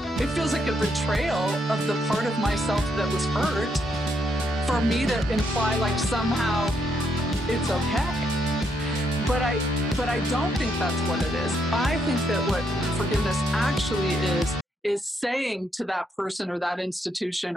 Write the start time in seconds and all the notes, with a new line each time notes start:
Already playing: E2 E3 B3 C#4 E4
0.04 E4 E5
0.16 D2 D3 A3 D4 A4, kick, closed hi-hat
0.22 A5
0.49 D3 A3 D4, closed hi-hat
0.82 D3 A3 D4, snare, closed hi-hat
1.14 D3 A3 D4, kick, closed hi-hat
1.19 B4 B5
1.33 snare
1.45 D3 A3 D4 F#4, closed hi-hat
1.52 A4 A5
1.79 D3 A3 D4, closed hi-hat
2.10 D3 A3 D4, snare, closed hi-hat
2.44 D2 D3 A3 D4, kick, closed hi-hat
2.49 E4 E5
2.75 D2 D3 A3 D4, kick, closed hi-hat
2.79 F#4 F#5
3.08 D3 A3 D4, closed hi-hat
3.42 D3 A3 D4, snare, closed hi-hat
3.74 D2 D3 A3 D4, kick, closed hi-hat
3.93 snare
4.06 D3 A3 D4 F#4, closed hi-hat
4.39 D3 A3 D4, closed hi-hat
4.72 D3 A3 D4, high tom
4.90 snare
5.04 A1 D3 A3 D4, snare
5.22 kick
5.37 E1 E2 B2 E3 G4 G5, kick, crash
5.56 closed hi-hat
5.72 closed hi-hat
5.86 F#5, closed hi-hat
6.01 E1 E2 B2 E3 G4 G5, kick, snare, closed hi-hat
6.33 E2 B2 E3 E4 E5, closed hi-hat
6.54 E4 E5
6.67 E1 E2 B2 E3 D4 D5, kick, closed hi-hat
7.00 E4, closed hi-hat
7.05 E5
7.17 D4 D5, closed hi-hat
7.31 E1 E2 B2 E3, kick, snare, closed hi-hat
7.49 closed hi-hat
7.64 E2 B2 E3 C5, snare, closed hi-hat
7.68 C4
7.81 B3 B4, closed hi-hat
7.96 D2 D3 A3 D4, kick, closed hi-hat
8.00 D5
8.14 closed hi-hat
8.30 closed hi-hat
8.46 closed hi-hat
8.61 D2 D3 A3 D4, kick, snare, closed hi-hat
8.80 closed hi-hat
8.92 D3 A3 D4, closed hi-hat
9.11 closed hi-hat
9.25 D2 D3 A3 D4, kick, closed hi-hat
9.60 closed hi-hat
9.76 closed hi-hat
9.89 D2 D3 A3 D4, kick, snare, closed hi-hat
10.09 closed hi-hat
10.22 D3 A3 D4, snare, closed hi-hat
10.54 E2 B2 E3 G4 G5, kick, crash
10.74 closed hi-hat
10.89 closed hi-hat
11.05 closed hi-hat
11.19 E2 B2 E3 G4 G5, kick, snare, closed hi-hat
11.52 E2 B2 E3 E4 E5, closed hi-hat
11.72 E4 E5
11.84 E2 B2 E3 D4 D5, kick, closed hi-hat
12.16 E4 E5, closed hi-hat
12.34 closed hi-hat
12.47 A1 E2 B2 E3 G4 G5, kick, snare, closed hi-hat
12.67 closed hi-hat
12.79 E2 B2 E3 E4 E5, snare, closed hi-hat
12.99 closed hi-hat
13.12 D2 D3 A3 D4 F#4, kick, closed hi-hat
13.16 F#5
13.31 closed hi-hat
13.46 closed hi-hat
13.62 closed hi-hat
13.77 D2 D3 A3 D4, kick, snare, closed hi-hat
13.94 closed hi-hat
14.09 D3 A3 D4, closed hi-hat
14.26 closed hi-hat
14.41 D2 D3 A3 D4, kick, closed hi-hat